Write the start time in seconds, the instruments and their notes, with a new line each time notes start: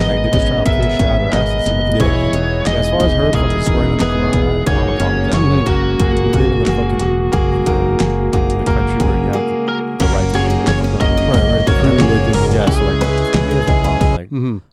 Already playing: grand piano G#2 A#4, tonewheel organ B2 G#3 B3 G#4
0.00 fingered electric bass G#1, grand piano B3 G#4 B4, lead electric guitar D#5
0.32 fingered electric bass G#1, grand piano B3 G#4 C#5, steel-string acoustic guitar C#4, kick, closed hi-hat
0.65 fingered electric bass G#1, grand piano B3 G#4 A#4, steel-string acoustic guitar B3, lead electric guitar E5, kick, closed hi-hat
0.83 closed hi-hat
0.99 fingered electric bass G#1, grand piano B3 G#4 C#5, steel-string acoustic guitar C#4, kick, closed hi-hat
1.32 fingered electric bass G#1, grand piano B3 G#4 A#4, lead electric guitar D#5, snare, clap, closed hi-hat
1.65 fingered electric bass F#1, grand piano B3 G#4 A#4, snare, closed hi-hat
1.99 fingered electric bass E1, tonewheel organ E3 G#3 B3, grand piano E3 E4 G#4 D#5, steel-string acoustic guitar E4, lead electric guitar C#5, kick, closed hi-hat
2.33 fingered electric bass E1, grand piano B3 D#4 G#4, steel-string acoustic guitar D#4, closed hi-hat
2.66 fingered electric bass E1, grand piano D#4 E4 G#4, lead electric guitar D#5, snare, clap, closed hi-hat
2.99 fingered electric bass E1, grand piano E3 D#4 G#4, steel-string acoustic guitar D#4, kick, closed hi-hat
3.32 fingered electric bass E1, grand piano D#4 E4 A#4, lead electric guitar G#4, kick, closed hi-hat
3.50 closed hi-hat
3.66 fingered electric bass E1, steel-string acoustic guitar C#4, grand piano D#4 E4 A#4, kick, closed hi-hat
4.00 fingered electric bass E1, steel-string acoustic guitar B3, grand piano D#4 E4 B4, lead electric guitar G#4, snare, clap, closed hi-hat
4.33 fingered electric bass E1, grand piano D#4 E4 G#4, kick, snare, closed hi-hat
4.66 fingered electric bass F#1, tonewheel organ C#3 A#3 F#4, grand piano A#3 F#4 G#4, steel-string acoustic guitar D#4, lead electric guitar C#5, kick, closed hi-hat
4.99 fingered electric bass F#1, grand piano A#3 F#4 G#4, steel-string acoustic guitar C#4, closed hi-hat
5.32 fingered electric bass F#1, grand piano A#3 F#4 G#4, lead electric guitar C#5, snare, clap, closed hi-hat
5.66 fingered electric bass F#1, grand piano A#3 F#4 A#4, steel-string acoustic guitar C#4, lead electric guitar F#4, kick, closed hi-hat
6.00 fingered electric bass F#1, steel-string acoustic guitar A#3, grand piano A#3 F#4 G#4, kick, closed hi-hat
6.17 closed hi-hat
6.33 fingered electric bass F#1, grand piano A#3 F#4 G#4, steel-string acoustic guitar C#4, kick, closed hi-hat
6.66 fingered electric bass F#1, grand piano A#3 F#4 G#4, snare, clap, closed hi-hat
6.99 fingered electric bass E1, grand piano A#3 F#4 G#4, snare, closed hi-hat
7.32 fingered electric bass F#1, grand piano A#3 F#4 G#4, steel-string acoustic guitar F#4, kick, closed hi-hat
7.66 fingered electric bass F#1, grand piano A#3 F#4 A#4, steel-string acoustic guitar D#4, kick, closed hi-hat
7.99 fingered electric bass F#1, grand piano A#3 F#4 G#4, snare, clap, closed hi-hat
8.33 fingered electric bass F#1, grand piano A#3 F#4 G#4, steel-string acoustic guitar D#4, kick, closed hi-hat
8.50 closed hi-hat
8.66 fingered electric bass F#1, grand piano A#3 F#4 A#4, kick, closed hi-hat
9.00 fingered electric bass F#1, grand piano A#3 F#4 G#4, steel-string acoustic guitar C#4, kick, closed hi-hat
9.33 steel-string acoustic guitar A#3, grand piano A#3 F#4 G#4
9.67 grand piano A#3 F#4 A#4, lead electric guitar A#4
10.00 fingered electric bass F#1, grand piano A#3 C#4 F#4 A#4, steel-string acoustic guitar C#4, lead electric guitar A#4, kick, crash, ride
10.34 grand piano A#3 C#4 F#4 G#4, lead electric guitar C#5, ride
10.50 steel-string acoustic guitar D#4, ride
10.67 fingered electric bass F#1, grand piano A#3 C#4 F#4 C#5, lead electric guitar C#5, snare, clap, ride
10.84 steel-string acoustic guitar C#4
11.00 fingered electric bass F#1, grand piano A#3 C#4 F#4 A#4, lead electric guitar D#5, kick, ride
11.17 steel-string acoustic guitar D#4, ride
11.34 fingered electric bass F#1, grand piano A#3 C#4 F#4 A#4, kick, ride
11.67 fingered electric bass F#1, grand piano A#3 C#4 F#4 A#4, steel-string acoustic guitar F#4, lead electric guitar C#5, kick, ride
11.84 ride
11.99 fingered electric bass F#1, grand piano A#3 C#4 F#4 G#4, snare, clap, ride
12.33 fingered electric bass F#1, grand piano A#3 C#4 F#4 A#4, lead electric guitar A#4, snare, open hi-hat, ride
12.51 ride
12.66 fingered electric bass C#2, grand piano C#3 G#3 C#4 E4 G#4, lead electric guitar G#4, kick, ride
13.00 grand piano G#3 C#4 E4 B4, steel-string acoustic guitar E4, ride
13.18 ride
13.33 fingered electric bass C#2, grand piano G#3 C#4 E4 G#4, snare, clap, ride
13.51 steel-string acoustic guitar D#4
13.67 fingered electric bass C#2, grand piano G#3 C#4 E4 G#4, kick, ride
13.84 steel-string acoustic guitar C#4, ride
14.00 fingered electric bass C#2, grand piano G#3 C#4 E4 G#4, kick, ride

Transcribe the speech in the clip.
Dude. Like they're just trying to pull shit out of their ass and see what the Yeah. fuck they can. Like as far as her fucking swearing on the Quran, I, I don't have a problem with that. I'm Mhm. like, it, we live in the fucking in the in the country where you have the, the right to believe whatever the fuck you want to believe. right, right, the know free what I mean? religion. Yeah. that. So like to, to me, there's no problem. I'm like, Mhm.